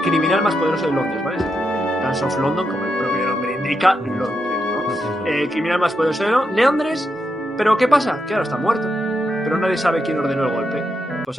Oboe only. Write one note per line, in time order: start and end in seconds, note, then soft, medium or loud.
0.05 0.50 C#5 loud
0.48 0.90 B4 loud
0.91 1.34 G4 loud
1.33 2.23 A4 loud
2.22 2.65 B4 medium
2.65 3.75 C#5 loud
4.06 5.02 C#5 loud
5.01 5.48 B4 medium
5.48 7.82 A4 medium
7.88 8.37 E4 medium
8.36 9.30 D4 medium
9.29 9.77 G4 medium
9.75 11.11 F#4 medium
11.10 11.25 E4 loud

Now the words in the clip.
criminal más poderoso de Londres, ¿vale? Guns of London, como el propio nombre indica. Londres, ¿no? Criminal más poderoso de Lo- Londres, pero ¿qué pasa? Que ahora está muerto, pero nadie sabe quién ordenó el golpe. Pues